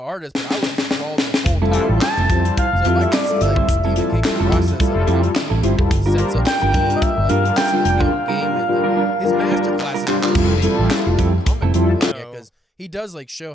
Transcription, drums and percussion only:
0.35 snare
0.51 snare
0.63 snare
0.78 snare
0.91 snare
1.18 snare
1.34 snare
1.46 kick, closed hi-hat
1.73 closed hi-hat
2.01 snare, clap, closed hi-hat
2.30 kick, closed hi-hat
2.45 closed hi-hat
2.57 kick, closed hi-hat
2.85 closed hi-hat
3.01 closed hi-hat
3.13 snare, clap, closed hi-hat
3.41 closed hi-hat
3.56 kick
3.69 kick, closed hi-hat
3.96 closed hi-hat
4.24 snare, clap, closed hi-hat
4.52 kick, closed hi-hat
4.68 closed hi-hat
4.80 kick, closed hi-hat
5.07 closed hi-hat
5.23 closed hi-hat
5.35 snare, clap, closed hi-hat
5.63 closed hi-hat
5.79 kick
5.91 kick, closed hi-hat
6.18 closed hi-hat
6.46 snare, clap, closed hi-hat
6.74 kick, closed hi-hat
6.90 closed hi-hat
7.02 kick, closed hi-hat
7.29 closed hi-hat
7.45 closed hi-hat
7.57 snare, clap, closed hi-hat
7.85 closed hi-hat
8.01 kick
9.80 clap
10.08 clap
10.23 clap
10.35 kick, crash
10.62 closed hi-hat
10.90 snare, clap, closed hi-hat
11.19 kick, closed hi-hat
11.46 kick, closed hi-hat
11.74 closed hi-hat
12.02 snare, clap, closed hi-hat

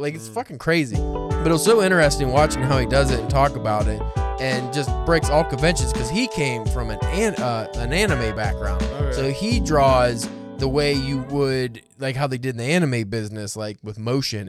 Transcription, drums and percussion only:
0.94 kick, closed hi-hat, shaker
1.31 kick, closed hi-hat, shaker
1.52 closed hi-hat
1.65 snare, clap, closed hi-hat, shaker
2.02 closed hi-hat, shaker
2.37 kick, closed hi-hat, shaker
2.73 kick, closed hi-hat, shaker
2.95 shaker
3.09 snare, clap, closed hi-hat, shaker
3.29 kick
3.45 closed hi-hat, shaker
3.80 kick, closed hi-hat, shaker
4.16 kick, closed hi-hat, shaker
4.38 closed hi-hat
4.51 snare, clap, closed hi-hat, shaker
4.88 kick, closed hi-hat, shaker
5.22 kick, closed hi-hat, shaker
5.58 closed hi-hat, shaker
5.79 kick, shaker
5.95 snare, clap, closed hi-hat, shaker
6.31 closed hi-hat, shaker
6.66 kick, closed hi-hat, shaker
7.02 kick, closed hi-hat, shaker
7.24 closed hi-hat
7.36 snare, clap, closed hi-hat, shaker
7.73 closed hi-hat, shaker
8.08 kick, closed hi-hat, shaker
8.44 kick, closed hi-hat, shaker
8.66 shaker
8.81 snare, clap, closed hi-hat, shaker
9.00 kick
9.16 closed hi-hat, shaker
9.51 kick, closed hi-hat, shaker
9.88 kick, closed hi-hat, shaker
10.10 closed hi-hat
10.22 snare, clap, closed hi-hat, shaker
10.59 kick, closed hi-hat, shaker
10.94 kick, closed hi-hat, shaker
11.30 closed hi-hat, shaker
11.51 kick, shaker

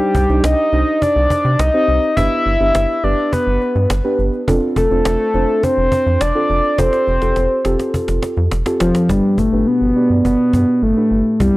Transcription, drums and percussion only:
0.15 cajon bass
0.29 cajon slap
0.44 cajon slap
0.73 cajon slap
0.87 cajon slap
1.02 cajon bass
1.30 cajon bass
1.45 cajon slap
1.59 cajon slap
1.88 cajon slap
2.03 cajon slap
2.17 cajon bass
2.46 cajon slap
2.60 cajon slap
2.75 cajon slap
3.03 cajon slap
3.18 cajon slap
3.33 cajon bass
3.61 cajon slap
3.75 cajon slap
3.90 cajon slap
4.19 cajon slap
4.33 cajon slap
4.48 cajon bass
4.76 cajon bass
4.91 cajon slap
5.05 cajon slap
5.34 cajon slap
5.49 cajon slap
5.63 cajon bass
5.92 cajon bass
6.21 cajon slap
6.50 cajon slap
6.64 cajon slap
6.78 cajon bass, cajon slap
6.93 cajon slap
7.07 cajon slap
7.22 cajon slap
7.36 cajon slap
7.65 cajon slap
7.79 cajon slap
7.94 cajon bass
8.08 cajon slap
8.22 cajon slap
8.37 cajon slap
8.51 cajon slap
8.66 cajon slap
8.80 cajon slap
8.95 cajon slap
9.09 cajon bass
9.38 cajon bass
10.25 cajon bass
10.53 cajon bass
11.40 cajon bass

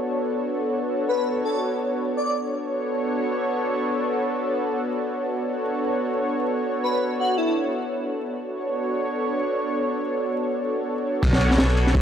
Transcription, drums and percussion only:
11.23 kick, crash, ride
11.33 snare
11.41 ride
11.51 snare
11.58 snare, ride
11.77 ride
11.87 snare
11.95 kick, ride

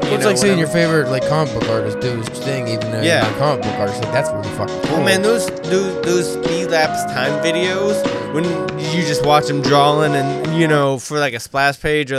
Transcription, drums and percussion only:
0.02 snare, closed hi-hat, tambourine
0.26 closed hi-hat
0.42 kick, closed hi-hat, tambourine
0.66 closed hi-hat
0.82 closed hi-hat, tambourine
1.06 closed hi-hat
1.22 closed hi-hat, tambourine
1.46 closed hi-hat
1.61 snare, closed hi-hat, tambourine
2.01 closed hi-hat, tambourine
2.25 kick, closed hi-hat
2.41 closed hi-hat
2.66 closed hi-hat
2.81 kick, closed hi-hat, tambourine
3.06 closed hi-hat
3.22 snare, closed hi-hat, tambourine
3.46 closed hi-hat
3.62 snare, closed hi-hat, tambourine
3.87 closed hi-hat
4.02 kick, closed hi-hat, tambourine
4.43 closed hi-hat, tambourine
4.68 closed hi-hat
4.83 snare, closed hi-hat, tambourine
5.08 closed hi-hat
5.23 closed hi-hat, tambourine
5.47 kick, closed hi-hat
5.63 closed hi-hat, tambourine
5.89 closed hi-hat
6.03 kick, closed hi-hat, tambourine
6.29 closed hi-hat
6.43 snare, closed hi-hat, tambourine
6.69 closed hi-hat
6.84 kick, snare, closed hi-hat, tambourine
7.09 closed hi-hat
7.24 closed hi-hat, tambourine
7.63 closed hi-hat, tambourine
7.89 closed hi-hat
8.04 snare, closed hi-hat, tambourine
8.44 closed hi-hat, tambourine
8.68 kick, closed hi-hat
8.84 closed hi-hat, tambourine
9.09 closed hi-hat
9.24 kick, closed hi-hat, tambourine
9.49 closed hi-hat
9.64 snare, closed hi-hat, tambourine
9.89 closed hi-hat
10.04 open hi-hat, tambourine
10.29 closed hi-hat
10.44 kick, closed hi-hat, tambourine
10.70 closed hi-hat

